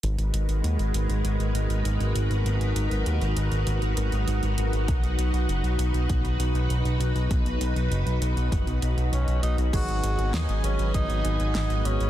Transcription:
<<
  \new Staff \with { instrumentName = "String machine" } { \time 4/4 \key gis \minor \tempo 4 = 99 << { <gis ais' b'>1~ | <gis ais' b'>1 | b'1~ | b'1 |
<dis'' gis''>1 | } \\ { <dis' fis'>1~ | <dis' fis'>1~ | <dis' fis'>1~ | <dis' fis'>1 |
<fis' b'>1 | } >> }
  \new Staff \with { instrumentName = "Tenor saxophone" } { \time 4/4 \key gis \minor r1 | r1 | r1 | r2. cis'8 dis'8 |
fis'4 dis'8 cis'8 dis'4 dis'8 cis'8 | }
  \new Staff \with { instrumentName = "Analog polysynth" } { \time 4/4 \key gis \minor r1 | r1 | r1 | r1 |
<fis b dis' gis'>2~ <fis b dis' gis'>8 <fis b dis' gis'>4. | }
  \new Staff \with { instrumentName = "Analog synth bass" } { \clef bass \time 4/4 \key gis \minor gis,,16 gis,,16 gis,,16 gis,,16 dis,16 gis,,16 gis,,16 gis,,16 gis,,16 gis,,16 gis,,16 gis,,16 gis,,16 gis,,16 gis,,16 gis,,16 | gis,,16 gis,,16 gis,,16 gis,,16 dis,16 gis,,16 gis,,16 gis,,16 gis,,16 gis,,16 gis,,16 gis,,16 gis,,16 gis,,16 gis,,16 gis,,16 | b,,16 b,,16 b,,16 b,,16 fis,,16 b,,16 b,,16 b,,16 b,,16 b,,16 b,,16 b,,16 b,,16 b,,16 b,,16 b,,16 | b,,16 b,,16 b,,16 b,,16 fis,,16 b,,16 b,,16 b,,16 fis,,16 b,,16 b,,16 b,,16 b,,16 b,,16 b,,16 b,,16 |
gis,,16 gis,,16 gis,,16 gis,,16 dis,16 gis,,16 gis,,16 gis,,16 gis,,16 gis,,16 gis,,16 gis,,16 gis,,16 gis,,16 gis,,16 gis,,16 | }
  \new DrumStaff \with { instrumentName = "Drums" } \drummode { \time 4/4 hh16 hh16 hh16 hh16 hh16 hh16 hh16 hh16 hh16 hh16 hh16 hh16 hh16 hh16 hh16 hh16 | hh16 hh16 hh16 hh16 hh16 hh16 hh16 hh16 hh16 hh16 hh16 hh16 hh16 hh16 hh16 hh16 | <hh bd>16 hh16 hh16 hh16 hh16 hh16 hh16 hh16 <hh bd>16 hh16 hh16 hh16 hh16 hh16 hh16 hh16 | <hh bd>16 hh16 hh16 hh16 hh16 hh16 hh16 hh16 <hh bd>16 hh16 hh16 hh16 hh16 hh16 hh16 hh16 |
<cymc hh bd>16 hh16 hh16 hh16 <hh sn>16 hh16 hh16 hh16 <hh bd>16 hh16 hh16 hh16 <hh sn>16 hh16 hh16 hh16 | }
>>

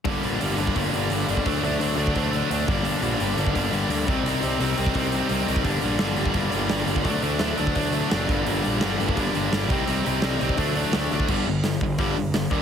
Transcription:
<<
  \new Staff \with { instrumentName = "Overdriven electric guitar" } { \clef bass \time 4/4 \key g \minor \tempo 4 = 171 <g, d g bes d'>8 <g, d g bes d'>8 <g, d g bes d'>8 <g, d g bes d'>8 <g, d g bes d'>8 <g, d g bes d'>8 <g, d g bes d'>8 <g, d g bes d'>8 | <d fis a d'>8 <d fis a d'>8 <d fis a d'>8 <d fis a d'>8 <d fis a d'>8 <d fis a d'>8 <d fis a d'>8 <g, d g bes d'>8 | <g, d g bes d'>8 <g, d g bes d'>8 <g, d g bes d'>8 <g, d g bes d'>8 <g, d g bes d'>8 <g, d g bes d'>8 <g, d g bes d'>8 <c g c' ees'>8 | <c g c' ees'>8 <c g c' ees'>8 <c g c' ees'>8 <c g c' ees'>8 <c g c' ees'>8 <c g c' ees'>8 <c g c' ees'>8 <c g c' ees'>8 |
<g, d g bes d'>8 <g, d g bes d'>8 <g, d g bes d'>8 <g, d g bes d'>8 <g, d g bes d'>8 <g, d g bes d'>8 <g, d g bes d'>8 <g, d g bes d'>8 | <d fis a d'>8 <d fis a d'>8 <d fis a d'>8 <d fis a d'>8 <d fis a d'>8 <d fis a d'>8 <d fis a d'>8 <g, d g bes d'>8 | <g, d g bes d'>8 <g, d g bes d'>8 <g, d g bes d'>8 <g, d g bes d'>8 <g, d g bes d'>8 <g, d g bes d'>8 <g, d g bes d'>8 <c g c' ees'>8 | <c g c' ees'>8 <c g c' ees'>8 <c g c' ees'>8 <c g c' ees'>8 <d fis a d'>8 <d fis a d'>8 <d fis a d'>8 <d fis a d'>8 |
<g, d g>8 <g, d>8 <g, d>8 <g, d>8 <g, d g>8 <g, d>8 <g, d>8 <g, d g>8 | }
  \new Staff \with { instrumentName = "Distorted electric guitar" } { \clef bass \time 4/4 \key g \minor <g, d g>8 <g, d g>8 <g, d g>8 <g, d g>8 <g, d g>8 <g, d g>8 <g, d g>8 <g, d g>8 | <d a d'>8 <d a d'>8 <d a d'>8 <d a d'>8 <d a d'>8 <d a d'>8 <d a d'>8 <g, d g>8 | <g, d g>8 <g, d g>8 <g, d g>8 <g, d g>8 <g, d g>8 <g, d g>8 <g, d g>8 <c g c'>8 | <c g c'>8 <c g c'>8 <c g c'>8 <c g c'>8 <c g c'>8 <c g c'>8 <c g c'>8 <c g c'>8 |
<g, d g>8 <g, d g>8 <g, d g>8 <g, d g>8 <g, d g>8 <g, d g>8 <g, d g>8 <g, d g>8 | <d a d'>8 <d a d'>8 <d a d'>8 <d a d'>8 <d a d'>8 <d a d'>8 <d a d'>8 <g, d g>8 | <g, d g>8 <g, d g>8 <g, d g>8 <g, d g>8 <g, d g>8 <g, d g>8 <g, d g>8 <c g c'>8 | <c g c'>8 <c g c'>8 <c g c'>8 <c g c'>8 <d a d'>8 <d a d'>8 <d a d'>8 <d a d'>8 |
<g, d g>8 <g, d>8 <g, d>8 <g, d>8 <g, d g>8 <g, d>8 <g, d>8 <g, d g>8 | }
  \new Staff \with { instrumentName = "Picked electric bass" } { \clef bass \time 4/4 \key g \minor g,,8 bes,,8 g,,8 g,,8 g,,8 g,,8 g,,8 g,,8 | d,8 d,8 d,8 d,8 d,4 d,8 g,,8 | g,,8 bes,,8 g,,8 g,,8 g,,8 g,,8 d,8 c,8 | c,8 c,8 c,8 c,8 c,4 c,8 c,8 |
g,,8 bes,,8 g,,8 g,,8 g,,8 g,,8 g,,8 g,,8 | d,8 d,8 d,8 d,8 d,4 fis,,8 g,,8 | g,,8 bes,,8 g,,8 g,,8 g,,8 g,,8 g,,8 c,8 | c,8 c,8 c,8 c,8 d,4 d,8 d,8 |
g,,8 g,,8 g,,8 g,,8 g,,4 g,,8 ees,8 | }
  \new DrumStaff \with { instrumentName = "Drums" } \drummode { \time 4/4 <hho bd>8 hho8 hho8 hho16 bd16 <hho bd>8 hho8 hho8 hho16 bd16 | <hho bd>8 hho8 hho8 hho16 bd16 <hho bd>8 hho8 hho8 bd8 | hho8 hho8 hho8 hho16 bd16 <hho bd>8 hho8 hho8 <hho bd>8 | hho8 hho8 hho8 hho16 bd16 <hho bd>8 hho8 hho8 hho16 bd16 |
<hho bd>8 hho8 sn8 hho16 bd16 <hho bd>8 hho8 <hho sn>8 hho16 bd16 | <hho bd>8 hho8 <hho sn>8 hho16 bd16 <hho bd>8 hho8 <hho sn>8 <hho bd>8 | hho8 hho8 <hho sn>8 hho16 bd16 <hho bd>8 hho8 <hho sn>8 <hho bd>8 | hho8 hho8 <hho sn>8 hho16 bd16 <hho bd>8 hho8 <hho sn>8 hho16 bd16 |
<cymc bd>4 <hho sn>8 bd8 <hho bd>4 <hho sn>8 bd8 | }
>>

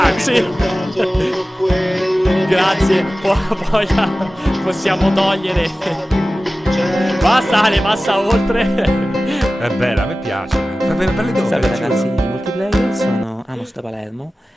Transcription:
<<
  \new Staff \with { instrumentName = "Five-string banjo" } { \time 4/4 \key c \mixolydian \tempo 4 = 109 r1 | r1 | r1 | e8 c'8 g8 e'8 g8 c'8 e'8 c'8 |
e8 c'8 g8 e'8 g8 c'8 e'8 c'8 | e8 c'8 g8 e'8 g8 c'8 e'8 c'8 | }
  \new Staff \with { instrumentName = "Nylon-string guitar" } { \time 4/4 \key c \mixolydian <d f a d' e' a'>4 <d f a d' e' a'>8 <d f a>8 <d f a>8 r8 <d f a d' e' a'>8 <d f a>8 | <e g c' e' a'>4 <e g c' e' a'>8 <e g>8 <e g>8 r8 <e g c' e' a'>8 <e g>8 | <e g c' e' a'>4 <e g c' e' a'>8 e8 <e g>8 r8 <e g c' e' a'>8 g8 | <c e g c' e' c''>8 <g c' e' c''>8 <g c' e' c''>8 <g c' e' c''>4. <g c' e' c''>8 <g c' e' c''>8 |
<c e g c' e' c''>8 <g c' e' c''>8 <g c' e' c''>8 <g c' e' c''>4. <g c' e' c''>8 <g c' e' c''>8 | <c e g c' e' c''>8 <g c' e' c''>8 <g c' e' c''>8 <g c' e' c''>4. <g c' e' c''>8 <g c' e' c''>8 | }
  \new DrumStaff \with { instrumentName = "Drums" } \drummode { \time 4/4 bd4 bd4 bd4 bd4 | bd4 bd4 bd4 bd4 | bd4 bd4 bd4 bd4 | bd4 <hc bd>4 bd4 <hc bd>4 |
bd8 tamb8 <hc bd>8 tamb8 bd8 tamb8 <hc bd>8 tamb8 | bd8 tamb8 <hc bd>8 tamb8 bd8 tamb8 <hc bd>8 tamb8 | }
>>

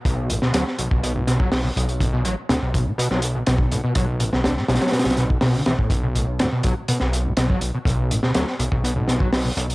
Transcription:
<<
  \new Staff \with { instrumentName = "Acid bass" } { \clef bass \time 4/4 \key b \minor \tempo 4 = 123 b,,8 b,16 b,16 fis16 r16 b,16 b,,8 b,16 b,16 fis16 r16 b,16 b,,8 | b,16 b,16 fis16 r16 b,16 b,,8 b,16 b,16 fis16 r16 b,16 b,,8 b,16 b,16 | fis16 r16 b,16 b,,8 b,16 b,16 fis16 r16 b,16 b,16 r16 b,16 d16 e16 a,16 | r16 b,16 b,,8 b,16 b,16 fis16 r16 b,16 b,,8 b,16 b,16 fis16 r16 b,16 |
b,,8 b,16 b,16 fis16 r16 b,16 b,,8 b,16 b,16 fis16 r16 b,16 b,,8 | }
  \new Staff \with { instrumentName = "Analog synth bass" } { \clef bass \time 4/4 \key b \minor b,,8 a,,16 d,16 d,16 r16 b,,16 r16 b,16 b,,8. b,,8 b,,16 r16 | b,,8 a,,16 r16 d,16 r16 b,,16 r16 b,16 b,,8. b,,8 b,,16 r16 | b,,8 a,,16 d,16 d,16 r16 b,,16 r16 b,16 b,,8. b,,8 b,,16 r16 | b,,8 a,,16 r16 d,16 r16 b,,16 r16 b,16 b,,8. b,,8 b,,16 r16 |
b,,8 a,,16 d,16 d,16 r16 b,,16 r16 b,16 b,,8. b,,8 b,,16 r16 | }
  \new DrumStaff \with { instrumentName = "Drums" } \drummode { \time 4/4 <hh bd>8 hh16 sn16 <hh sn>16 sn16 hh16 bd16 hh8 <hh sn>16 bd16 <hho sn>8 hh16 hh16 | <hh bd>8 hh8 <hh sn>8 <hh bd>8 hh16 sn16 hh8 <hh sn>16 bd16 hh8 | <hh bd>8 hh16 sn16 <hh sn>16 sn16 <hh sn>32 <hh sn>32 <hh sn>32 <hh sn>32 <hh sn>32 <hh sn>32 <hh sn>32 <hh sn>32 <hh sn>16 bd16 <hho sn>8 <hh sn>16 bd16 | <hh bd>8 hh8 <hh sn>8 <hh bd>8 hh16 sn16 hh8 <hh sn>16 bd16 hh8 |
<hh bd>8 hh16 sn16 <hh sn>16 sn16 hh16 bd16 hh8 <hh sn>16 bd16 <hho sn>8 hh16 hh16 | }
>>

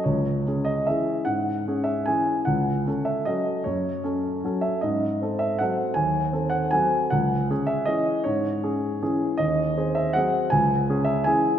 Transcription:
\new Staff \with { instrumentName = "Grand piano" } { \time 3/4 \key cis \minor \tempo 4 = 156 << { cis''4. dis''8 e''4 | fis''4. e''8 gis''4 | fis''4. e''8 dis''4 | cis''2 r8 e''8 |
dis''4. e''8 fis''4 | gis''4. fis''8 gis''4 | fis''4. e''8 dis''4 | cis''2 r4 |
dis''4. e''8 fis''4 | gis''4. e''8 gis''4 | } \\ { cis,4 <cis' gis'>4 <e cis' gis'>4 | gis,4 <cis' gis'>4 <e cis' gis'>4 | cis,4 <cis' a'>4 <fis cis' a'>4 | fis,4 <cis' a'>4 <fis cis' a'>4 |
gis,4 <bis a'>4 <fis bis a'>4 | dis,4 <bis a'>4 <fis bis a'>4 | cis,4 <cis' gis'>4 <e cis' gis'>4 | gis,4 <cis' gis'>4 <e cis' gis'>4 |
dis,4 <bis gis'>4 <fis bis gis'>4 | cis,4 <cis' gis'>4 <e cis' gis'>4 | } >> }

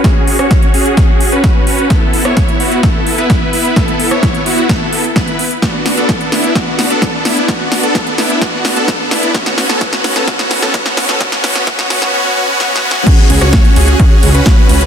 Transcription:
<<
  \new Staff \with { instrumentName = "Supersaw synth" } { \time 4/4 \key fis \minor \tempo 4 = 129 <cis' fis' gis'>8. <cis' fis' cis''>8. <cis' fis' gis'>8 <cis' fis' gis'>8. <cis' fis' b'>8. <cis' fis' b'>8 | <b e' a'>8. <b e' cis''>8. <b e' fis'>8 <b e' a'>8. <b e' b'>8. <b e' b'>8 | <b e' a'>8. <b e' cis''>8. <b e' fis'>8 <b e' a'>8. r16 <b e' b'>8 r8 | <b d' fis'>8. <b d' a'>8. <b d' e'>8 <b d' fis'>8. <b d' a'>8. <b d' e'>8 |
<b d' fis'>8. <b d' a'>8. <b d' e'>8 <b d' fis'>8. <b d' a'>8. <b d' e'>8 | <b cis' fis'>8. <b cis' a'>16 <b cis' fis'>8. <b cis' a'>16 <b cis' fis'>8. <b cis' a'>16 <b cis' fis'>8. <b cis' a'>16 | <b cis' fis'>8 <b cis' fis'>8 <b cis' fis'>8 <b cis' fis'>8 <b cis' fis'>8 <b cis' fis'>8 <b cis' fis'>8 <b cis' fis'>8 | <cis' fis' gis'>8. <cis' fis' cis''>8. <cis' fis' gis'>8 <cis' fis' gis'>8. <cis' fis' b'>8. <cis' fis' b'>8 | }
  \new Staff \with { instrumentName = "Detuned saw bass" } { \clef bass \time 4/4 \key fis \minor r1 | r1 | r1 | r1 |
r1 | r1 | r1 | r8 cis,16 cis,16 r8 cis,16 r8. cis,16 r8. cis,16 r16 | }
  \new DrumStaff \with { instrumentName = "Drums" } \drummode { \time 4/4 <hh bd sn>8 hho16 <hh ss>16 <hh bd sn>16 hh16 hho16 hh16 <hh bd sn>8 hho16 hh16 <hh bd sn>8 hho16 hh16 | <hh bd sn>8 hho16 <hh ss>16 <hh bd sn>16 hh16 hho16 hh16 <hh bd sn>8 hho16 hh16 <hh bd sn>8 hho16 hh16 | <hh bd sn>16 hh16 hho16 ss16 <hh bd sn>16 hh16 hho16 hh16 <hh bd sn>8 hho16 hh16 <hh bd sn>16 hh16 hho16 hh16 | <hh bd sn>8 <hho sn>16 hh16 <hh bd sn>16 hh16 <hho sn>16 hh16 <hh bd sn>8 <hho sn>16 hh16 <hh bd sn>8 <hho sn>16 hh16 |
<hh bd sn>8 <hho sn>16 hh16 <hh bd sn>16 hh16 <hho sn>16 hh16 <hh bd sn>8 <hho sn>16 hh16 <hh bd sn>8 <hho sn>16 hh16 | <hh bd sn>16 sn16 <hho sn>16 <hh sn>16 <hh bd sn>16 <hh sn>16 <hho sn>16 <hh sn>16 <hh bd sn>16 sn16 <hho sn>16 <hh sn>16 <hh bd sn>16 sn16 <hho sn>16 <hh sn>16 | <hh bd sn>16 <hh sn>16 <hho sn>16 <hh sn>16 <hh bd sn>16 <hh sn>16 <hho sn>16 sn16 r4 \tuplet 3/2 { sn8 sn8 sn8 } | <cymc hh bd cymr>8 <hho cymr>16 <hh ss>16 <hh bd sn>16 hh16 <hho cymr>16 hh16 <hh bd cymr>8 <hho cymr>16 hh16 <hh bd sn>8 <hho cymr>16 hh16 | }
>>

